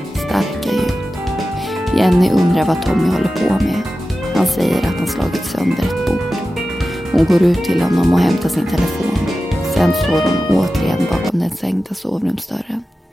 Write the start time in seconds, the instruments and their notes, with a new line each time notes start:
Already playing: tine electric piano F#3 C4 D4 E4 F#4 A4
0.03 tine electric piano F#3 C4 D4 E4 G#4, muted clean electric guitar stroke, snare, closed hi-hat
0.15 slap bass D3, alto saxophone D5, muted clean electric guitar stroke, kick, closed hi-hat
0.28 slap bass D2, clean electric guitar F#3 C4 E4 A4, closed hi-hat
0.39 slap bass D3, tine electric piano F#3 C4 D4 E4 A4, clean electric guitar F#3 C4 E4 A4, snare
0.52 slap bass D2, muted clean electric guitar stroke, closed hi-hat
0.65 alto saxophone B4, muted clean electric guitar stroke, closed hi-hat
0.77 slap bass F#1, clean electric guitar F#3 C4 E4 A4, closed hi-hat
0.89 slap bass G1, clean electric guitar G3 D4 E4 B4, tine electric piano G3 B3 D4 E4 A4, kick, closed hi-hat
1.03 closed hi-hat
1.14 slap bass G1, clean electric guitar G3 D4 E4 B4, alto saxophone G4, closed hi-hat
1.27 clean electric guitar G3 D4 E4 B4, kick, snare, closed hi-hat
1.37 clean electric guitar G3 D4 E4 B4, snare
1.51 slap bass G1, muted clean electric guitar stroke, closed hi-hat
1.63 slap bass G2, tine electric piano G3 B3 D4 E4 A4, alto saxophone A4, muted clean electric guitar stroke, closed hi-hat
1.75 clean electric guitar G3 D4 E4 B4, closed hi-hat
1.86 slap bass G2, muted clean electric guitar stroke, kick, closed hi-hat
2.00 tine electric piano G3 B3 D4 E4 G4, clean electric guitar G3 D4 E4 B4, snare, closed hi-hat
2.12 clean electric guitar G3 D4 E4 B4, alto saxophone G4, kick, closed hi-hat
2.24 slap bass G1, muted clean electric guitar stroke, snare, closed hi-hat
2.36 tine electric piano G3 A3 D4 E4 A4, clean electric guitar G3 D4 E4 B4, snare
2.42 tine electric piano B3
2.49 slap bass A1, muted clean electric guitar stroke, closed hi-hat
2.61 slap bass A#1, muted clean electric guitar stroke, closed hi-hat
2.75 slap bass B1, clean electric guitar G3 D4 E4 B4, closed hi-hat
2.83 slap bass C2, tine electric piano F#3 A#3 C4 D#4 F#4, clean electric guitar A#3, alto saxophone F4, kick, closed hi-hat
2.87 clean electric guitar D#4 F#4 C5, alto saxophone F#4
2.99 closed hi-hat
3.10 slap bass C2, clean electric guitar A#3 D#4 F#4 C5, alto saxophone D#4, snare, closed hi-hat
3.24 clean electric guitar A#3 D#4 F#4 C5, closed hi-hat
3.36 clean electric guitar A#3 D#4 F#4 C5, snare
3.49 slap bass C2, muted clean electric guitar stroke, closed hi-hat
3.59 slap bass C3, tine electric piano F#3 A#3 C4 D#4 G#4, muted clean electric guitar stroke, kick, closed hi-hat
3.74 clean electric guitar A#3 D#4 F#4 C5, closed hi-hat
3.85 slap bass F1, clean electric guitar A3 D#4 F#4 C5, closed hi-hat
3.97 tine electric piano F3 A3 C4 D#4 F#4, muted clean electric guitar stroke, snare, closed hi-hat
4.10 alto saxophone C5, muted clean electric guitar stroke, kick, closed hi-hat
4.22 slap bass F1, clean electric guitar A3 D#4 F#4 C5, snare, closed hi-hat
4.33 tine electric piano F3 A3 C4 D#4 F#4, clean electric guitar A3 D#4 F#4 C5, snare
4.47 slap bass F#1, muted clean electric guitar stroke, closed hi-hat
4.58 slap bass G#1, alto saxophone A#4, muted clean electric guitar stroke, closed hi-hat
4.72 slap bass A1, clean electric guitar A3 D#4 F#4 C5, closed hi-hat
4.82 slap bass A#1, tine electric piano F3 C4 C#4 D#4 G#4, clean electric guitar C#4 D#4 G#4 C5, kick, closed hi-hat
4.97 closed hi-hat
5.07 slap bass A#1, clean electric guitar C#4 D#4 G#4 C5, alto saxophone G#4, closed hi-hat
5.20 clean electric guitar C#4 D#4 G#4 C5, kick, snare, closed hi-hat
5.32 clean electric guitar C#4 D#4 G#4 C5, snare
5.45 slap bass A#1, muted clean electric guitar stroke, closed hi-hat
5.57 slap bass A#2, tine electric piano F3 C4 C#4 D#4 G#4, muted clean electric guitar stroke, closed hi-hat
5.71 clean electric guitar C#4 D#4 G#4 C5, closed hi-hat
5.81 slap bass G1, clean electric guitar G#3 D4 F4 B4, alto saxophone B4, kick, closed hi-hat
5.95 tine electric piano G3 B3 D4 F4 G#4, muted clean electric guitar stroke, snare, closed hi-hat
6.07 muted clean electric guitar stroke, kick, closed hi-hat
6.19 slap bass G1, clean electric guitar G#3 D4 F4 B4, closed hi-hat
6.31 tine electric piano G3 A#3 D4 F4 G#4, clean electric guitar G#3 D4 F4 B4, alto saxophone G4, snare
6.38 tine electric piano B3
6.44 slap bass G#1, muted clean electric guitar stroke, closed hi-hat
6.55 slap bass A#1, alto saxophone A#4, muted clean electric guitar stroke, closed hi-hat
6.69 slap bass B1, clean electric guitar G#3 D4 F4 B4, closed hi-hat
6.80 slap bass C2, clean electric guitar F#3 C4 D#4 A#4, tine electric piano A#3 C4 D#4 F#4 A#4, kick, closed hi-hat
6.94 closed hi-hat
7.05 slap bass C2, clean electric guitar F#3 C4 D#4 A#4, closed hi-hat
7.18 clean electric guitar F#3 C4 D#4 A#4, kick, snare, closed hi-hat
7.29 clean electric guitar F#3 C4 D#4 A#4, snare
7.43 slap bass C2, muted clean electric guitar stroke, closed hi-hat
7.54 slap bass C3, tine electric piano A#3 C4 D#4 F#4 A#4, alto saxophone A#4, muted clean electric guitar stroke, kick, closed hi-hat
7.67 clean electric guitar F#3 C4 D#4 A#4, closed hi-hat
7.78 slap bass A#1, clean electric guitar F3 B3 D4 G#4, alto saxophone G#4, closed hi-hat
7.92 tine electric piano G#3 B3 D4 F4 A#4, muted clean electric guitar stroke, snare, closed hi-hat
8.03 muted clean electric guitar stroke, kick, closed hi-hat
8.17 slap bass A#1, clean electric guitar F3 B3 D4 G#4, closed hi-hat
8.27 clean electric guitar F3 B3 D4 G#4, tine electric piano G#3 B3 D4 F4 A#4, snare
8.41 slap bass B1, muted clean electric guitar stroke, closed hi-hat
8.53 slap bass C#2, muted clean electric guitar stroke, closed hi-hat
8.66 slap bass D2, clean electric guitar F3 B3 D4 G#4, closed hi-hat
8.77 slap bass D#2, tine electric piano F3 C#4 D#4 F4 A#4, clean electric guitar F#3 A#3 C#4 F4, string section F#3 F5 A#5, kick, crash
8.83 tine electric piano F#3
9.01 clean electric guitar F#3 A#3 C#4 F4, closed hi-hat
9.14 slap bass D#3, clean electric guitar F#3 A#3 C#4 F4, kick, snare, closed hi-hat
9.26 clean electric guitar F#3 A#3 C#4 F4, tine electric piano F#3 C#4 D#4 F4 C5, snare
9.30 alto saxophone A#4
9.39 muted clean electric guitar stroke, closed hi-hat
9.51 slap bass D#2, muted clean electric guitar stroke, kick, open hi-hat
9.55 alto saxophone C#5
9.65 clean electric guitar F#3 A#3 C#4 F4, closed hi-hat
9.75 slap bass F2, tine electric piano F#3 C#4 D#4 F4 A#4, clean electric guitar F#3 A#3 C#4 F4, alto saxophone D#5, kick, closed hi-hat
9.89 muted clean electric guitar stroke, closed hi-hat
10.01 slap bass C#2, alto saxophone D#5, muted clean electric guitar stroke, kick, closed hi-hat
10.14 clean electric guitar F#3 A#3 C#4 F4, snare, closed hi-hat
10.24 slap bass D#2, tine electric piano F#3 C#4 D#4 F4 A#4, clean electric guitar F#3 A#3 C#4 F4, snare
10.39 muted clean electric guitar stroke
10.50 slap bass G1, alto saxophone C#5, muted clean electric guitar stroke, open hi-hat
10.63 clean electric guitar F#3 A#3 C#4 F4, closed hi-hat
10.74 slap bass G#1, clean electric guitar D#3 A#3 C4 F#4, tine electric piano G#3 C4 D#4 F#4 A4, string section A#4 F#5 C6, alto saxophone C5, kick, closed hi-hat
10.81 tine electric piano A#4
10.99 clean electric guitar D#3 A#3 C4 F#4, snare, closed hi-hat
11.13 slap bass G#2, clean electric guitar D#3 A#3 C4 F#4, kick, snare, closed hi-hat
11.23 clean electric guitar D#3 A#3 C4 F#4, tine electric piano G#3 C4 D#4 F#4 A#4, snare